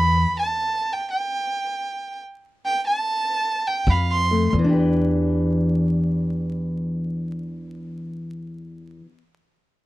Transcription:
Already playing: upright bass E2, steel-string acoustic guitar E2, fiddle B5
0.39 fiddle A5
0.93 fiddle G5
1.10 fiddle G5
2.65 fiddle G5
2.87 fiddle A5
3.67 fiddle G5
3.87 upright bass F2, steel-string acoustic guitar F2, fiddle F5 B5, kick
4.10 fiddle C6
4.31 steel-string acoustic guitar A3
4.53 upright bass E2, steel-string acoustic guitar E2
4.59 steel-string acoustic guitar E3
4.64 steel-string acoustic guitar D4
4.69 steel-string acoustic guitar G4
4.73 steel-string acoustic guitar B4

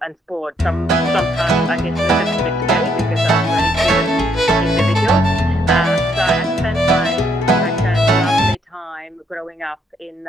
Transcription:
0.59 upright bass E2, steel-string acoustic guitar E2
0.89 steel-string acoustic guitar E3 G#3 B3 E4, mandolin B3 E4 B4 G#5, five-string banjo B3 E4
1.05 steel-string acoustic guitar B3 E4, fiddle D5
1.18 upright bass B1, steel-string acoustic guitar B2
1.35 fiddle E5
1.49 steel-string acoustic guitar E3 G#3 B3 E4, mandolin B3 E4 B4 G#5, five-string banjo B3 E4
1.66 steel-string acoustic guitar B3 E4
1.78 upright bass E2, steel-string acoustic guitar E2
1.96 fiddle D5
2.09 steel-string acoustic guitar E3 G#3 B3 E4, mandolin B3 E4 B4 G#5, five-string banjo B3 E4
2.26 fiddle E5
2.38 upright bass B1, steel-string acoustic guitar B2, resonator guitar played with a steel bar B4
2.62 resonator guitar played with a steel bar A4
2.68 steel-string acoustic guitar E3 G#3 B3 E4, mandolin B3 E4 B4 G#5, five-string banjo B3 E4, resonator guitar played with a steel bar G#4
2.85 steel-string acoustic guitar B3 E4
2.99 upright bass A1, steel-string acoustic guitar A2
3.16 fiddle E5
3.28 steel-string acoustic guitar E3 A3 C#4 E4, mandolin A3 E4 C#5 A5, five-string banjo A3 C#4 E4, fiddle F#5
3.45 steel-string acoustic guitar C#4 E4, fiddle G#5
3.58 upright bass E1, steel-string acoustic guitar E2, fiddle A5
3.76 fiddle E5
3.88 steel-string acoustic guitar E3 A3 C#4 E4, mandolin A3 E4 C#5 A5, five-string banjo A3 C#4 E4, fiddle C#5
4.06 steel-string acoustic guitar C#4 E4, fiddle A4
4.18 upright bass A1, steel-string acoustic guitar A2, fiddle G#4
4.35 fiddle B4
4.48 upright bass A1, steel-string acoustic guitar E3 A3 C#4 E4, mandolin A3 E4 C#5 A5, five-string banjo A3 C#4 E4, fiddle A4
4.65 fiddle B4
4.78 upright bass G#1, steel-string acoustic guitar G#2, fiddle C#5
4.95 fiddle A4
5.08 upright bass F#1, steel-string acoustic guitar F#2, mandolin A3 E4 C#5 A5, five-string banjo A3 C#4 E4
5.24 fiddle A5
5.38 upright bass E1, steel-string acoustic guitar E2
5.67 steel-string acoustic guitar E3 G#3 B3 E4, mandolin B3 E4 B4 G#5, five-string banjo B3 E4
5.85 fiddle D5
5.98 upright bass B1, steel-string acoustic guitar B2
6.14 fiddle E5
6.27 steel-string acoustic guitar E3 G#3 B3 E4, mandolin B3 E4 B4 G#5, five-string banjo B3 E4
6.44 steel-string acoustic guitar B3 E4
6.58 upright bass E1, steel-string acoustic guitar E2
6.75 fiddle D5
6.87 steel-string acoustic guitar E3 G#3 B3 E4, mandolin B3 E4 B4 G#5, five-string banjo B3 E4
7.04 steel-string acoustic guitar B3 E4, fiddle E5
7.18 upright bass B1, steel-string acoustic guitar B2, resonator guitar played with a steel bar G#4
7.41 resonator guitar played with a steel bar A4
7.48 steel-string acoustic guitar E3 G#3 B3 E4, mandolin B3 E4 B4 G#5, five-string banjo B3 E4, resonator guitar played with a steel bar B4
7.65 steel-string acoustic guitar B3 E4
7.78 upright bass A1, steel-string acoustic guitar A2
7.95 fiddle E5
8.07 steel-string acoustic guitar E3 A3 C#4 E4, mandolin A3 E4 C#5 A5, five-string banjo A3 C#4 E4, fiddle F#5
8.24 steel-string acoustic guitar C#4 E4, fiddle G#5
8.38 upright bass E1, steel-string acoustic guitar G#2, fiddle A5

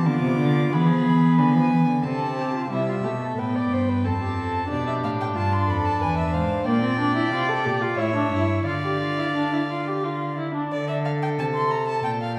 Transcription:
0.05 cello D3, viola B3, violin F4 D6
0.22 cello C3
0.38 cello D3
0.72 cello E3, viola B3, violin G#4 B5
0.88 cello F3
1.05 cello E3
1.38 cello D3, violin B4 G#5
1.54 cello F3
1.70 cello E3
1.87 cello D3
2.03 cello C3, viola C4, violin A4 A5
2.39 violin G4
2.55 violin F4
2.70 cello C3, viola G3, violin E4 E5
2.89 violin F4
3.04 cello B2, viola A3, violin G4
3.22 violin A4
3.37 cello A2, viola B3, violin B4 G5
3.56 violin D5
3.71 cello G2, violin C5
3.89 violin B4
4.04 cello F2, viola C4, violin A4 A5
4.22 violin G4
4.37 violin A4
4.70 cello B2, viola D4, violin G4 D5
4.87 violin E5
5.04 cello A2, violin F5
5.21 violin G5
5.36 cello G2, violin F4 A5
5.53 violin C6
5.68 cello F2, violin A4 B5
5.85 violin A5
6.01 cello E2, violin B4 G#5
6.18 violin E5
6.33 cello G#2, violin C5 F5
6.66 cello A#2, viola A#3, violin D5 G5
6.83 viola C4
6.99 viola D4
7.16 viola E4
7.32 cello C3, viola F4
7.49 viola A4
7.65 cello A#2, viola G4
7.81 viola F4
7.97 cello A2, viola E4, violin C#5 E5
8.16 viola D4
8.32 cello G2, viola E4
8.66 cello D3, viola F4, violin D5 F5
8.84 viola G4
9.01 viola F4
9.18 viola E4
9.36 viola D4
9.53 viola E4
9.69 viola F4
9.88 viola G4
10.04 viola F4
10.38 viola E4
10.55 viola D4
10.72 cello D3, violin A4 D5
10.88 violin E5
11.05 violin F5
11.22 violin G5
11.38 cello C3, violin A5
11.54 violin C6
11.71 violin A#5
11.88 violin A5
12.04 cello A#2, violin G5
12.22 violin F5

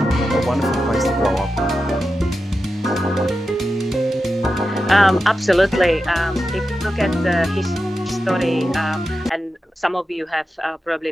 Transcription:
0.00 tonewheel organ A#3 C4 C#4 F4 A#4, mid tom
0.10 tonewheel organ A#2, kick, crash
0.20 tonewheel organ G#2
0.30 tonewheel organ F2, hollow-body jazz guitar C5, snare, ride
0.42 tonewheel organ F2, hollow-body jazz guitar A#4, kick, hi-hat pedal, ride
0.52 snare
0.61 tonewheel organ A#3 C4 C#4 F4 G#4, hollow-body jazz guitar G4, snare, ride
0.73 tonewheel organ C#2, hollow-body jazz guitar G#4, kick, ride
0.93 tonewheel organ A#3 C4 C#4 F4 A#4, hollow-body jazz guitar C5, snare, ride
1.05 tonewheel organ C2, hollow-body jazz guitar F5, kick, hi-hat pedal, ride
1.25 hollow-body jazz guitar G#5, ride
1.37 tonewheel organ A#1, hollow-body jazz guitar G5, kick, ride
1.57 tonewheel organ A#3 C#4 D#4 F4 G4, hollow-body jazz guitar F5, ride
1.69 tonewheel organ C#2, hollow-body jazz guitar D#5, kick, hi-hat pedal, ride
1.89 hollow-body jazz guitar D5, ride
2.00 tonewheel organ F2, hollow-body jazz guitar C#5, kick, snare, ride
2.20 hollow-body jazz guitar F4, kick, ride
2.32 tonewheel organ G2, kick, hi-hat pedal, ride
2.52 kick, ride
2.64 tonewheel organ G#2, kick, ride
2.84 tonewheel organ A#3 C4 D#4 F#4 G#4, snare, ride
2.96 tonewheel organ F#2, kick, hi-hat pedal, ride
3.17 hollow-body jazz guitar C5, ride
3.28 tonewheel organ G#2, hollow-body jazz guitar A#4, kick, ride
3.48 tonewheel organ G#2, hollow-body jazz guitar G#4, ride
3.60 tonewheel organ A#2, kick, hi-hat pedal, ride
3.80 ride
3.92 tonewheel organ C3, hollow-body jazz guitar C5, kick, ride
4.12 tonewheel organ C3, ride
4.24 tonewheel organ A#2, kick, hi-hat pedal, ride
4.43 tonewheel organ A#3 C4 D#4 F#4 G#4, kick, ride
4.57 tonewheel organ G#2, kick, ride
4.75 tonewheel organ A#3 C4 D#4 F#4 G#4, ride
4.88 tonewheel organ F#2, kick, hi-hat pedal, ride
5.09 ride
5.20 tonewheel organ G#2, kick, ride
5.41 ride
5.52 tonewheel organ G#1, kick, hi-hat pedal, ride
5.63 snare
5.72 tonewheel organ G#1 B4, hollow-body jazz guitar F#3 A#3 C4, snare, ride
5.83 tonewheel organ A#1 C5, kick, ride
6.04 tonewheel organ A#1 D#4, ride
6.16 tonewheel organ C2 F#4, kick, hi-hat pedal, ride
6.36 tonewheel organ A#4, snare, ride
6.48 tonewheel organ C#2 B4, kick, ride
6.68 tonewheel organ A#4, ride
6.80 tonewheel organ D#2 G#4, kick, hi-hat pedal, ride
7.00 hollow-body jazz guitar F3 B3 D#4, tonewheel organ F#4, ride
7.12 tonewheel organ F2 F4, kick, ride
7.32 tonewheel organ F#4, ride
7.44 tonewheel organ F#2 G#4, kick, hi-hat pedal, ride
7.65 tonewheel organ F4, ride
7.76 tonewheel organ G#2 F#4, kick, ride
7.96 ride
8.09 tonewheel organ A#2, kick, hi-hat pedal, ride
8.29 hollow-body jazz guitar F#3 A#3 C4, tonewheel organ C#4, ride
8.41 tonewheel organ C3 C4, kick, ride
8.61 tonewheel organ C#4, ride
8.73 tonewheel organ G#2 D#4, kick, hi-hat pedal, ride
8.93 tonewheel organ F4, ride
9.06 tonewheel organ D#2 F#4, kick, ride
9.25 tonewheel organ D#2, snare, ride

